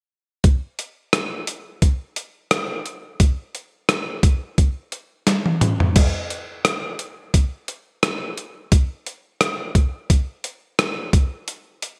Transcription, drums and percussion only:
0, 0, Header, 1, 2, 480
1, 0, Start_track
1, 0, Tempo, 689655
1, 308, Time_signature, 4, 2, 24, 8
1, 8346, End_track
2, 0, Start_track
2, 0, Title_t, "Drums"
2, 306, Note_on_c, 9, 42, 76
2, 307, Note_on_c, 9, 36, 99
2, 375, Note_off_c, 9, 42, 0
2, 376, Note_off_c, 9, 36, 0
2, 548, Note_on_c, 9, 42, 57
2, 618, Note_off_c, 9, 42, 0
2, 786, Note_on_c, 9, 37, 94
2, 787, Note_on_c, 9, 42, 75
2, 856, Note_off_c, 9, 37, 0
2, 856, Note_off_c, 9, 42, 0
2, 1025, Note_on_c, 9, 42, 71
2, 1095, Note_off_c, 9, 42, 0
2, 1267, Note_on_c, 9, 36, 73
2, 1267, Note_on_c, 9, 42, 76
2, 1337, Note_off_c, 9, 36, 0
2, 1337, Note_off_c, 9, 42, 0
2, 1506, Note_on_c, 9, 42, 68
2, 1575, Note_off_c, 9, 42, 0
2, 1746, Note_on_c, 9, 42, 78
2, 1747, Note_on_c, 9, 37, 98
2, 1816, Note_off_c, 9, 42, 0
2, 1817, Note_off_c, 9, 37, 0
2, 1988, Note_on_c, 9, 42, 67
2, 2057, Note_off_c, 9, 42, 0
2, 2226, Note_on_c, 9, 42, 80
2, 2227, Note_on_c, 9, 36, 98
2, 2296, Note_off_c, 9, 42, 0
2, 2297, Note_off_c, 9, 36, 0
2, 2468, Note_on_c, 9, 42, 57
2, 2538, Note_off_c, 9, 42, 0
2, 2706, Note_on_c, 9, 37, 90
2, 2707, Note_on_c, 9, 42, 76
2, 2775, Note_off_c, 9, 37, 0
2, 2776, Note_off_c, 9, 42, 0
2, 2945, Note_on_c, 9, 36, 91
2, 2945, Note_on_c, 9, 42, 72
2, 3015, Note_off_c, 9, 36, 0
2, 3015, Note_off_c, 9, 42, 0
2, 3188, Note_on_c, 9, 36, 75
2, 3188, Note_on_c, 9, 42, 73
2, 3257, Note_off_c, 9, 42, 0
2, 3258, Note_off_c, 9, 36, 0
2, 3425, Note_on_c, 9, 42, 69
2, 3495, Note_off_c, 9, 42, 0
2, 3666, Note_on_c, 9, 38, 49
2, 3666, Note_on_c, 9, 42, 82
2, 3736, Note_off_c, 9, 38, 0
2, 3736, Note_off_c, 9, 42, 0
2, 3798, Note_on_c, 9, 48, 50
2, 3867, Note_off_c, 9, 48, 0
2, 3907, Note_on_c, 9, 42, 69
2, 3907, Note_on_c, 9, 45, 74
2, 3976, Note_off_c, 9, 45, 0
2, 3977, Note_off_c, 9, 42, 0
2, 4038, Note_on_c, 9, 43, 75
2, 4108, Note_off_c, 9, 43, 0
2, 4146, Note_on_c, 9, 42, 81
2, 4146, Note_on_c, 9, 49, 79
2, 4147, Note_on_c, 9, 36, 106
2, 4216, Note_off_c, 9, 42, 0
2, 4216, Note_off_c, 9, 49, 0
2, 4217, Note_off_c, 9, 36, 0
2, 4388, Note_on_c, 9, 42, 66
2, 4457, Note_off_c, 9, 42, 0
2, 4627, Note_on_c, 9, 37, 91
2, 4627, Note_on_c, 9, 42, 80
2, 4696, Note_off_c, 9, 37, 0
2, 4697, Note_off_c, 9, 42, 0
2, 4865, Note_on_c, 9, 42, 74
2, 4935, Note_off_c, 9, 42, 0
2, 5108, Note_on_c, 9, 36, 74
2, 5108, Note_on_c, 9, 42, 77
2, 5178, Note_off_c, 9, 36, 0
2, 5178, Note_off_c, 9, 42, 0
2, 5346, Note_on_c, 9, 42, 74
2, 5416, Note_off_c, 9, 42, 0
2, 5588, Note_on_c, 9, 37, 100
2, 5588, Note_on_c, 9, 42, 85
2, 5657, Note_off_c, 9, 42, 0
2, 5658, Note_off_c, 9, 37, 0
2, 5829, Note_on_c, 9, 42, 72
2, 5899, Note_off_c, 9, 42, 0
2, 6068, Note_on_c, 9, 36, 106
2, 6068, Note_on_c, 9, 42, 85
2, 6137, Note_off_c, 9, 42, 0
2, 6138, Note_off_c, 9, 36, 0
2, 6309, Note_on_c, 9, 42, 62
2, 6379, Note_off_c, 9, 42, 0
2, 6547, Note_on_c, 9, 37, 90
2, 6548, Note_on_c, 9, 42, 76
2, 6617, Note_off_c, 9, 37, 0
2, 6618, Note_off_c, 9, 42, 0
2, 6786, Note_on_c, 9, 36, 91
2, 6787, Note_on_c, 9, 42, 78
2, 6856, Note_off_c, 9, 36, 0
2, 6857, Note_off_c, 9, 42, 0
2, 7029, Note_on_c, 9, 36, 78
2, 7029, Note_on_c, 9, 42, 79
2, 7099, Note_off_c, 9, 36, 0
2, 7099, Note_off_c, 9, 42, 0
2, 7266, Note_on_c, 9, 42, 72
2, 7336, Note_off_c, 9, 42, 0
2, 7508, Note_on_c, 9, 42, 81
2, 7509, Note_on_c, 9, 37, 106
2, 7578, Note_off_c, 9, 37, 0
2, 7578, Note_off_c, 9, 42, 0
2, 7748, Note_on_c, 9, 36, 101
2, 7748, Note_on_c, 9, 42, 73
2, 7818, Note_off_c, 9, 36, 0
2, 7818, Note_off_c, 9, 42, 0
2, 7988, Note_on_c, 9, 42, 86
2, 8057, Note_off_c, 9, 42, 0
2, 8230, Note_on_c, 9, 42, 66
2, 8299, Note_off_c, 9, 42, 0
2, 8346, End_track
0, 0, End_of_file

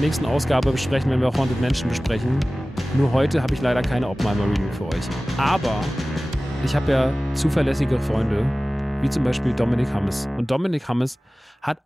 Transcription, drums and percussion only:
0, 0, Header, 1, 2, 480
1, 0, Start_track
1, 0, Key_signature, 4, "minor"
1, 0, Tempo, 712589
1, 424, Time_signature, 4, 2, 24, 8
1, 7927, End_track
2, 0, Start_track
2, 0, Title_t, "Drums"
2, 422, Note_on_c, 9, 36, 95
2, 423, Note_on_c, 9, 46, 45
2, 490, Note_off_c, 9, 36, 0
2, 490, Note_off_c, 9, 46, 0
2, 904, Note_on_c, 9, 46, 43
2, 910, Note_on_c, 9, 38, 91
2, 972, Note_off_c, 9, 46, 0
2, 977, Note_off_c, 9, 38, 0
2, 1146, Note_on_c, 9, 36, 78
2, 1213, Note_off_c, 9, 36, 0
2, 1385, Note_on_c, 9, 46, 43
2, 1387, Note_on_c, 9, 36, 97
2, 1452, Note_off_c, 9, 46, 0
2, 1454, Note_off_c, 9, 36, 0
2, 1628, Note_on_c, 9, 36, 77
2, 1695, Note_off_c, 9, 36, 0
2, 1866, Note_on_c, 9, 46, 46
2, 1871, Note_on_c, 9, 38, 95
2, 1933, Note_off_c, 9, 46, 0
2, 1938, Note_off_c, 9, 38, 0
2, 2345, Note_on_c, 9, 46, 43
2, 2349, Note_on_c, 9, 36, 91
2, 2412, Note_off_c, 9, 46, 0
2, 2416, Note_off_c, 9, 36, 0
2, 2588, Note_on_c, 9, 36, 66
2, 2655, Note_off_c, 9, 36, 0
2, 2821, Note_on_c, 9, 46, 41
2, 2827, Note_on_c, 9, 38, 89
2, 2889, Note_off_c, 9, 46, 0
2, 2894, Note_off_c, 9, 38, 0
2, 3070, Note_on_c, 9, 36, 69
2, 3137, Note_off_c, 9, 36, 0
2, 3311, Note_on_c, 9, 36, 90
2, 3317, Note_on_c, 9, 38, 43
2, 3379, Note_off_c, 9, 36, 0
2, 3384, Note_off_c, 9, 38, 0
2, 3436, Note_on_c, 9, 38, 41
2, 3503, Note_off_c, 9, 38, 0
2, 3555, Note_on_c, 9, 38, 56
2, 3622, Note_off_c, 9, 38, 0
2, 3674, Note_on_c, 9, 38, 53
2, 3742, Note_off_c, 9, 38, 0
2, 3792, Note_on_c, 9, 38, 67
2, 3860, Note_off_c, 9, 38, 0
2, 3915, Note_on_c, 9, 38, 62
2, 3983, Note_off_c, 9, 38, 0
2, 4028, Note_on_c, 9, 38, 73
2, 4096, Note_off_c, 9, 38, 0
2, 4150, Note_on_c, 9, 38, 71
2, 4217, Note_off_c, 9, 38, 0
2, 4261, Note_on_c, 9, 51, 69
2, 4265, Note_on_c, 9, 36, 59
2, 4329, Note_off_c, 9, 51, 0
2, 4333, Note_off_c, 9, 36, 0
2, 7927, End_track
0, 0, End_of_file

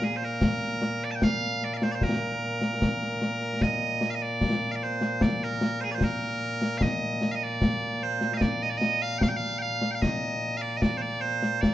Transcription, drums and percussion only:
0, 0, Header, 1, 2, 480
1, 0, Start_track
1, 0, Key_signature, -2, "major"
1, 0, Tempo, 800000
1, 249, Time_signature, 2, 2, 24, 8
1, 7039, End_track
2, 0, Start_track
2, 0, Title_t, "Drums"
2, 11, Note_on_c, 9, 38, 78
2, 71, Note_off_c, 9, 38, 0
2, 131, Note_on_c, 9, 38, 31
2, 191, Note_off_c, 9, 38, 0
2, 248, Note_on_c, 9, 35, 74
2, 248, Note_on_c, 9, 38, 106
2, 308, Note_off_c, 9, 35, 0
2, 308, Note_off_c, 9, 38, 0
2, 490, Note_on_c, 9, 38, 79
2, 550, Note_off_c, 9, 38, 0
2, 731, Note_on_c, 9, 35, 59
2, 731, Note_on_c, 9, 38, 113
2, 791, Note_off_c, 9, 35, 0
2, 791, Note_off_c, 9, 38, 0
2, 972, Note_on_c, 9, 38, 33
2, 1032, Note_off_c, 9, 38, 0
2, 1091, Note_on_c, 9, 38, 81
2, 1151, Note_off_c, 9, 38, 0
2, 1208, Note_on_c, 9, 35, 66
2, 1208, Note_on_c, 9, 38, 101
2, 1268, Note_off_c, 9, 35, 0
2, 1268, Note_off_c, 9, 38, 0
2, 1569, Note_on_c, 9, 38, 71
2, 1629, Note_off_c, 9, 38, 0
2, 1691, Note_on_c, 9, 35, 61
2, 1691, Note_on_c, 9, 38, 94
2, 1751, Note_off_c, 9, 35, 0
2, 1751, Note_off_c, 9, 38, 0
2, 1809, Note_on_c, 9, 38, 28
2, 1869, Note_off_c, 9, 38, 0
2, 1930, Note_on_c, 9, 38, 76
2, 1990, Note_off_c, 9, 38, 0
2, 2049, Note_on_c, 9, 38, 25
2, 2109, Note_off_c, 9, 38, 0
2, 2168, Note_on_c, 9, 35, 59
2, 2168, Note_on_c, 9, 38, 93
2, 2228, Note_off_c, 9, 35, 0
2, 2228, Note_off_c, 9, 38, 0
2, 2407, Note_on_c, 9, 38, 78
2, 2467, Note_off_c, 9, 38, 0
2, 2647, Note_on_c, 9, 35, 58
2, 2647, Note_on_c, 9, 38, 93
2, 2707, Note_off_c, 9, 35, 0
2, 2707, Note_off_c, 9, 38, 0
2, 3008, Note_on_c, 9, 38, 72
2, 3068, Note_off_c, 9, 38, 0
2, 3127, Note_on_c, 9, 35, 72
2, 3127, Note_on_c, 9, 38, 113
2, 3187, Note_off_c, 9, 35, 0
2, 3187, Note_off_c, 9, 38, 0
2, 3368, Note_on_c, 9, 38, 93
2, 3428, Note_off_c, 9, 38, 0
2, 3605, Note_on_c, 9, 35, 61
2, 3605, Note_on_c, 9, 38, 105
2, 3665, Note_off_c, 9, 35, 0
2, 3665, Note_off_c, 9, 38, 0
2, 3970, Note_on_c, 9, 38, 73
2, 4030, Note_off_c, 9, 38, 0
2, 4085, Note_on_c, 9, 35, 69
2, 4085, Note_on_c, 9, 38, 111
2, 4145, Note_off_c, 9, 35, 0
2, 4145, Note_off_c, 9, 38, 0
2, 4329, Note_on_c, 9, 38, 80
2, 4389, Note_off_c, 9, 38, 0
2, 4569, Note_on_c, 9, 35, 62
2, 4569, Note_on_c, 9, 38, 96
2, 4629, Note_off_c, 9, 35, 0
2, 4629, Note_off_c, 9, 38, 0
2, 4927, Note_on_c, 9, 38, 66
2, 4987, Note_off_c, 9, 38, 0
2, 5046, Note_on_c, 9, 35, 63
2, 5046, Note_on_c, 9, 38, 111
2, 5106, Note_off_c, 9, 35, 0
2, 5106, Note_off_c, 9, 38, 0
2, 5289, Note_on_c, 9, 38, 82
2, 5349, Note_off_c, 9, 38, 0
2, 5528, Note_on_c, 9, 35, 61
2, 5528, Note_on_c, 9, 38, 100
2, 5588, Note_off_c, 9, 35, 0
2, 5588, Note_off_c, 9, 38, 0
2, 5889, Note_on_c, 9, 38, 76
2, 5949, Note_off_c, 9, 38, 0
2, 6013, Note_on_c, 9, 35, 66
2, 6013, Note_on_c, 9, 38, 94
2, 6073, Note_off_c, 9, 35, 0
2, 6073, Note_off_c, 9, 38, 0
2, 6492, Note_on_c, 9, 35, 57
2, 6492, Note_on_c, 9, 38, 96
2, 6552, Note_off_c, 9, 35, 0
2, 6552, Note_off_c, 9, 38, 0
2, 6855, Note_on_c, 9, 38, 65
2, 6915, Note_off_c, 9, 38, 0
2, 6976, Note_on_c, 9, 35, 53
2, 6976, Note_on_c, 9, 38, 95
2, 7036, Note_off_c, 9, 35, 0
2, 7036, Note_off_c, 9, 38, 0
2, 7039, End_track
0, 0, End_of_file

